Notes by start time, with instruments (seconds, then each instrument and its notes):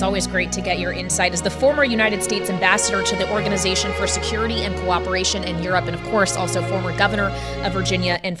Already playing: double bass section B1, harp B2 F#3 D#4 F#4 G#4 D#5 G#5, cello section B3, french horn section F#4 D#5, viola section G#4, violin section D#5 F#5
0.10 harp F#5
0.28 harp D#5
0.48 harp G#4
0.67 cello section C#4, harp F#4
0.87 harp D#4
1.04 double bass section D#2, harp D#3, cello section D#4, french horn section F#4 C#5, viola section A#4, violin section C#5 F#5
1.25 harp C#4
1.45 harp F#4
1.64 harp A#4
1.83 cello section F#4, harp C#5
2.04 harp F#5
2.24 harp A#5
2.43 harp F#5
2.61 cello section A#4, harp C#5
3.01 harp F#4
3.19 harp C#4
3.38 harp D#3, cello section G#4
3.76 harp F#4
3.96 harp A#4
4.14 harp C#5
4.33 harp F#5
4.52 cello section F#4, harp A#5
4.71 harp F#5
4.90 harp C#5
5.10 harp A#4
5.30 cello section D#4, harp F#4
5.49 harp C#4
5.67 double bass section A#1, harp C#3, cello section F4, viola section G#4, violin section C#5 F5, french horn section C#5 F5
5.87 harp C#4
6.26 harp G#4
6.46 harp C#5
6.87 harp G#5
7.05 harp F5
7.26 cello section C#4, harp C#5
7.46 harp G#4
7.67 harp F4
7.87 harp C#4
8.10 cello section B3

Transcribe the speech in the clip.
Always great to get your insight as the former United States ambassador to the Organization for Security and Cooperation in Europe, and of course, also former governor of Virginia and